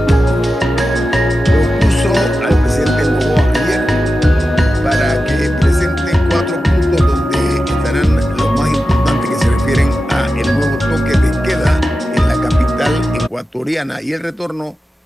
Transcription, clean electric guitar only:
0.07 A#2 F3 G#3 C#4
0.41 F3 G#3 C#4
0.76 A#2 F3 G#3 C#4
1.11 F3 G#3 C#4
1.45 A#2 F3 G#3 C#4
1.80 F3 G#3 C#4
2.15 A#2 F3 G#3 C#4
2.50 F#3 B3 D#4
2.85 G#2 F#3 B3 D#4
3.19 F#3 B3 D#4
3.53 G#2 F#3 B3 D#4
3.88 F#3 B3 D#4
4.23 G#2 F#3 B3 D#4
4.57 F#3 B3 D#4
4.91 G#2 F#3 B3 D#4
5.27 F#3 B3 D#4
5.62 D#3 F#3 C#4 F4
5.95 F#3 C#4 F4
6.30 D#3 F#3 C#4 F4
6.65 F#3 C#4 F4
6.99 D#3 F#3 C#4 F4
7.34 F#3 C#4 F4
7.68 D#3 F#3 C#4 F4
8.03 F#3 A#3 C#4
8.37 G#2 F#3 A#3 C#4
8.72 F#3 A#3 C#4
9.07 G#2 F#3 A#3 C#4
9.42 F#3 A#3 C#4
9.76 G#2 F#3 A#3 C#4
10.10 F#3 A#3 C#4
10.44 G#2 F#3 A#3 C#4
10.79 F#3 A#3 C#4
11.12 B2 F#3 A#3 D#4
11.47 F#3 A#3 D#4
11.82 B2 F#3 A#3 D#4
12.16 F#3 A#3 D#4
12.51 B2 F#3 A#3 D#4
12.85 F#3 A#3 D#4
13.20 F#3 A#3 D#4

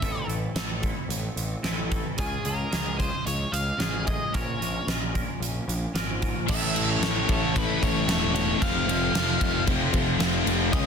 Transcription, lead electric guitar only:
Already playing: E5
2.20 G#4
2.45 A#4
2.99 C5
3.26 C#5
3.52 F5
4.07 D#5
4.35 C#5
6.50 E5
6.91 C#5
7.31 C#5
7.57 B4
7.83 C#5
8.35 C#5
8.62 F5
10.73 D#5

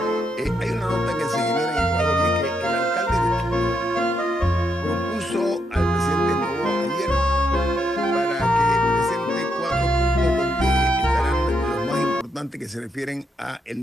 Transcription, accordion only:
Already playing: A4
0.45 A#4
2.67 C5
3.11 F4
4.87 F4
5.76 F4
7.10 C#4
7.54 F4
8.41 G4
9.73 F4
10.59 E4
11.03 F4

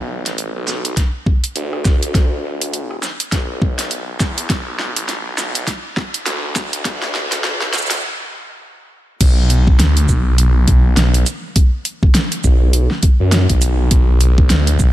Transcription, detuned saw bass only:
Already playing: B1
0.26 A1
0.55 B1
0.68 B1
1.56 D2
1.85 D2
2.44 D2
3.32 B1
4.20 E2
4.50 B1
4.96 A1
5.25 B1
5.37 B1
6.26 D2
6.56 D2
7.14 D2
7.73 D2
9.21 B1
9.79 D2
10.09 B1
10.97 B1
12.44 B1
13.20 F#2
13.50 B1
13.91 B1
14.50 D2
14.80 B1

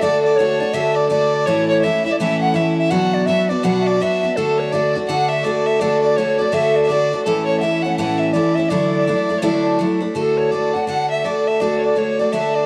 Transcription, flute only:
0.03 D5
0.23 D5
0.36 C#5
0.60 D5
0.73 E5
0.96 D5
1.11 D5
1.47 C#5
1.69 C#5
1.84 E5
2.07 E5
2.13 D5
2.20 E5
2.42 F#5
2.56 E5
2.78 E5
2.91 F#5
3.14 D5
3.26 E5
3.49 D5
3.65 F#5
3.81 E5
3.87 D5
4.01 E5
4.37 A4
4.60 C#5
4.73 D5
5.09 F#5
5.31 E5
5.45 D5
5.67 E5
5.81 D5
6.04 D5
6.17 C#5
6.41 D5
6.54 E5
6.76 D5
6.90 D5
7.26 A4
7.47 C#5
7.59 F#5
7.63 E5
7.85 F#5
7.99 F#5
8.19 E5
8.33 D5
8.55 E5
8.70 D5
10.16 A4
10.37 C#5
10.52 D5
10.75 F#5
10.89 F#5
11.11 E5
11.25 D5
11.48 E5
11.62 D5
11.84 D5
11.97 C#5
12.20 D5
12.35 E5
12.56 D5

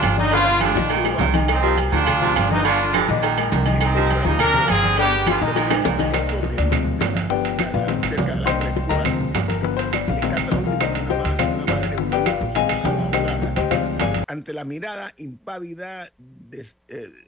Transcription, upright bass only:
0.04 G1
0.75 A#1
1.19 C2
1.92 D2
2.36 G1
3.09 A#1
3.52 C2
4.25 D2
4.69 G1
5.41 A#1
5.85 C2
6.58 D2
7.01 G1
7.74 A#1
8.03 A#1
8.18 C2
8.90 D2
9.34 G1
10.08 A#1
10.37 A#1
10.52 C2
11.24 D2
11.68 G1
12.41 A#1
12.70 A#1
12.85 C2
13.57 D2
14.00 G1

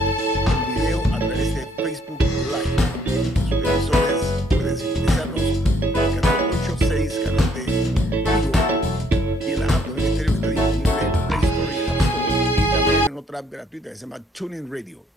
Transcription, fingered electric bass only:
Already playing: F#1
0.35 F#1
0.77 G#1
1.05 A1
1.34 G#1
2.21 E1
2.65 E1
3.07 B1
3.36 G#1
3.64 F#1
4.22 F#1
4.51 E1
4.96 E1
5.37 F#1
5.66 G#1
5.95 F#1
6.53 E1
6.81 F#1
7.26 F#1
7.67 B1
7.97 A1
8.25 G#1
8.83 E1
9.12 F#1
9.57 F#1
9.99 G#1
10.28 A1
10.57 G#1
11.02 F#1
11.15 E1
11.31 F#1
11.43 E1
11.88 E1
12.29 B1
12.58 G#1
12.87 F#1

